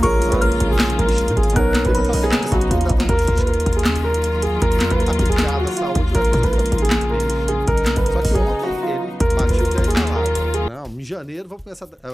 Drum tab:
HH |x-----x--x--x--x--x-----x--x--x--x--x--x--x-x-x-|x-----x--x--x--x--o-----x--x--x--x--x--x--x--x--|x--x--x--x--x-x-x-x-x-x-x--x-----x--x-----x-----|x--x--x--x--x-x-x-x-x-x-x--x-----x--x-----x-----|
CP |------------------------x-----------------------|------x-----------------x-----------------------|------------------------x-----------------------|------x-----------------x-----------------------|
SD |------------------------o-----------------------|------o-----------------o--------------------o--|------------------------o-----------------------|------o-----------------o-----------------------|
BD |o--------o--------o-----------o-----------o-----|o--------o--------------------o-----o-----o-----|o-----o--o--------o-----------------------------|o--------o--------o--o--------------------o-----|

HH |x--x--x--x--x-x-x-x-x-x-x--x-----x--x-----x-----|x--x--x--x--x-----o--x--------------------------|x--x--x--x--x-x-x-x-x-x-x--x-----x--x-----x-----|
CP |------------------------x-----------------------|------x-----------------------------------------|------------------------x-----------------------|
SD |------------------------o-----------------------|------o-----------------------------------------|------------------------o-----------------------|
BD |o-----o--o--------o-----------------------------|o--------o--------o--o--------------------------|o-----o--o--------o-----------------------------|